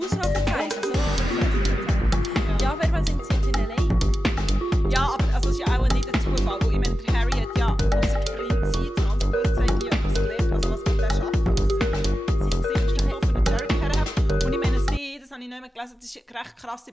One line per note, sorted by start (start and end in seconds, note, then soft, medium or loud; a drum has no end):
0.00 closed hi-hat medium
0.12 closed hi-hat soft
0.12 low conga medium
0.23 0.32 G1 loud
0.23 0.27 D5 loud
0.23 closed hi-hat medium
0.23 shaker medium
0.35 0.52 G1 medium
0.35 snare medium
0.35 closed hi-hat medium
0.35 low woodblock soft
0.35 shaker soft
0.47 0.56 G5 loud
0.47 cross-stick medium
0.47 snare loud
0.47 closed hi-hat soft
0.47 shaker soft
0.60 cross-stick medium
0.60 closed hi-hat medium
0.60 low woodblock medium
0.70 0.77 A#4 medium
0.70 cross-stick medium
0.70 snare loud
0.70 closed hi-hat medium
0.70 shaker medium
0.83 0.88 G4 medium
0.83 cross-stick medium
0.83 closed hi-hat soft
0.83 shaker medium
0.94 1.00 G4 medium
0.94 kick loud
0.94 closed hi-hat medium
0.94 crash loud
0.94 downlifter medium
1.07 1.15 G1 loud
1.18 1.27 F1 medium
1.18 closed hi-hat medium
1.30 1.36 F4 medium
1.41 kick loud
1.41 snare loud
1.41 closed hi-hat medium
1.54 1.57 G4 medium
1.54 closed hi-hat soft
1.65 1.74 G1 loud
1.65 closed hi-hat medium
1.78 1.83 G4 medium
1.89 kick loud
1.89 closed hi-hat medium
2.01 2.09 A#1 medium
2.12 2.21 G1 medium
2.12 2.18 F4 medium
2.12 closed hi-hat medium
2.12 low conga medium
2.12 low woodblock medium
2.25 closed hi-hat soft
2.36 2.40 G4 medium
2.36 kick loud
2.36 snare loud
2.36 closed hi-hat medium
2.36 low woodblock soft
2.48 2.56 G1 medium
2.60 2.68 G1 medium
2.60 2.66 G4 medium
2.60 snare soft
2.60 closed hi-hat medium
2.83 kick loud
2.83 closed hi-hat medium
2.96 3.04 G1 loud
2.96 3.01 F4 medium
3.07 3.16 F1 medium
3.07 closed hi-hat loud
3.07 closed hi-hat medium
3.19 3.23 G4 medium
3.30 kick loud
3.30 snare loud
3.30 closed hi-hat medium
3.43 3.48 G4 medium
3.43 closed hi-hat soft
3.54 3.63 G1 loud
3.54 closed hi-hat medium
3.54 closed hi-hat loud
3.54 low woodblock medium
3.78 3.84 F4 medium
3.78 kick loud
3.78 closed hi-hat medium
3.90 3.98 A#1 medium
3.90 low conga medium
4.01 4.10 G1 medium
4.01 4.05 G4 medium
4.01 kick medium
4.01 closed hi-hat medium
4.14 closed hi-hat soft
4.25 4.31 G4 medium
4.25 kick loud
4.25 snare loud
4.25 closed hi-hat medium
4.37 4.45 G1 medium
4.37 snare medium
4.37 closed hi-hat medium
4.37 low woodblock medium
4.48 4.57 G1 medium
4.48 closed hi-hat medium
4.61 4.66 F4 medium
4.72 kick loud
4.72 closed hi-hat medium
4.85 4.93 G1 loud
4.85 4.88 G4 medium
4.96 5.05 F1 medium
4.96 closed hi-hat loud
4.96 closed hi-hat medium
5.08 5.14 G4 medium
5.19 kick loud
5.19 snare loud
5.19 closed hi-hat medium
5.32 closed hi-hat soft
5.43 5.52 G1 loud
5.43 5.49 F4 medium
5.43 closed hi-hat medium
5.66 5.70 G4 medium
5.66 kick loud
5.66 closed hi-hat loud
5.79 5.87 A#1 medium
5.90 5.99 G1 loud
5.90 5.96 G4 medium
5.90 closed hi-hat medium
5.90 low conga medium
5.90 low woodblock medium
6.03 closed hi-hat soft
6.14 kick loud
6.14 snare loud
6.14 closed hi-hat medium
6.14 low woodblock medium
6.26 6.34 G1 medium
6.26 6.32 F4 medium
6.37 6.46 G1 medium
6.37 snare medium
6.37 closed hi-hat medium
6.50 6.53 G4 medium
6.61 kick loud
6.61 closed hi-hat medium
6.74 6.82 G1 loud
6.74 6.79 G4 medium
6.85 6.94 F1 medium
6.85 closed hi-hat medium
6.85 closed hi-hat loud
7.08 7.14 F4 medium
7.08 kick loud
7.08 snare loud
7.08 closed hi-hat medium
7.21 closed hi-hat soft
7.32 7.41 G1 loud
7.32 7.36 G4 medium
7.32 closed hi-hat loud
7.32 closed hi-hat medium
7.32 low woodblock medium
7.56 7.62 G4 medium
7.56 kick loud
7.56 closed hi-hat medium
7.68 low conga medium
7.79 7.88 G1 loud
7.79 7.85 A#4 medium
7.79 kick medium
7.79 closed hi-hat medium
7.92 8.08 G1 medium
7.92 8.00 D5 medium
7.92 closed hi-hat soft
7.92 low woodblock medium
8.03 kick loud
8.03 snare loud
8.03 closed hi-hat medium
8.15 8.19 G4 medium
8.15 low woodblock medium
8.26 8.36 A4 medium
8.26 closed hi-hat medium
8.39 8.44 G4 loud
8.50 8.56 A#4 loud
8.50 kick loud
8.50 closed hi-hat medium
8.63 8.71 G1 loud
8.74 8.83 F1 medium
8.74 8.80 F4 medium
8.74 closed hi-hat medium
8.97 9.01 G4 medium
8.97 kick loud
8.97 snare loud
8.97 closed hi-hat medium
9.10 closed hi-hat soft
9.20 9.30 G1 loud
9.20 9.27 G4 medium
9.20 closed hi-hat medium
9.33 9.39 A#4 loud
9.45 kick loud
9.45 closed hi-hat medium
9.57 9.65 A#1 medium
9.57 9.62 F4 medium
9.68 9.77 G1 medium
9.68 closed hi-hat medium
9.68 low conga medium
9.68 low woodblock medium
9.81 9.84 G4 medium
9.81 closed hi-hat soft
9.91 kick loud
9.91 snare loud
9.91 closed hi-hat loud
9.91 low woodblock medium
10.04 10.12 G1 medium
10.04 10.10 G4 medium
10.14 10.24 G1 medium
10.14 10.21 A#4 loud
10.14 snare soft
10.14 closed hi-hat medium
10.39 10.45 F4 medium
10.39 kick loud
10.39 closed hi-hat medium
10.52 10.60 G1 loud
10.63 10.72 F1 medium
10.63 10.66 G4 medium
10.63 closed hi-hat medium
10.86 10.92 G4 medium
10.86 kick loud
10.86 snare loud
10.86 closed hi-hat medium
10.99 11.04 A#4 loud
10.99 closed hi-hat soft
11.10 11.19 G1 loud
11.10 closed hi-hat medium
11.10 low woodblock medium
11.22 11.28 F4 medium
11.34 kick loud
11.34 closed hi-hat medium
11.46 11.54 A#1 medium
11.46 11.49 G4 medium
11.46 low conga medium
11.57 11.66 G1 loud
11.57 kick medium
11.57 closed hi-hat medium
11.70 11.75 G4 medium
11.70 closed hi-hat soft
11.81 11.87 A#4 loud
11.81 kick loud
11.81 snare loud
11.81 closed hi-hat medium
11.93 12.01 G1 medium
11.93 snare loud
11.93 closed hi-hat medium
11.93 low woodblock soft
12.04 12.13 G1 medium
12.04 12.10 F4 medium
12.04 closed hi-hat medium
12.28 12.32 G4 medium
12.28 kick loud
12.28 closed hi-hat medium
12.41 12.49 G1 loud
12.51 12.61 F1 medium
12.51 12.58 G4 medium
12.51 closed hi-hat medium
12.64 12.70 A#4 loud
12.75 kick loud
12.75 snare loud
12.75 closed hi-hat medium
12.88 12.93 F4 medium
12.88 closed hi-hat soft
12.99 13.08 G1 loud
12.99 closed hi-hat medium
13.11 13.15 G4 medium
13.23 kick loud
13.23 closed hi-hat medium
13.35 13.43 A#1 medium
13.35 13.40 G4 medium
13.46 13.55 G1 loud
13.46 13.52 A#4 loud
13.46 closed hi-hat medium
13.46 low conga medium
13.46 low woodblock medium
13.59 closed hi-hat soft
13.69 13.76 F4 medium
13.69 kick loud
13.69 snare loud
13.69 closed hi-hat medium
13.69 low woodblock soft
13.82 13.90 G1 medium
13.93 14.02 G1 medium
13.93 13.97 G4 medium
13.93 snare loud
13.93 closed hi-hat medium
14.06 snare loud
14.06 closed hi-hat medium
14.17 14.23 G4 medium
14.17 kick loud
14.17 closed hi-hat medium
14.29 14.37 G1 loud
14.29 14.35 A#4 loud
14.29 closed hi-hat soft
14.41 14.50 F1 medium
14.41 closed hi-hat medium
14.53 14.58 F4 medium
14.64 kick loud
14.64 snare loud
14.64 closed hi-hat medium
14.77 14.80 G4 medium
14.77 closed hi-hat soft
14.88 14.97 G1 loud
14.88 closed hi-hat medium
14.88 low woodblock medium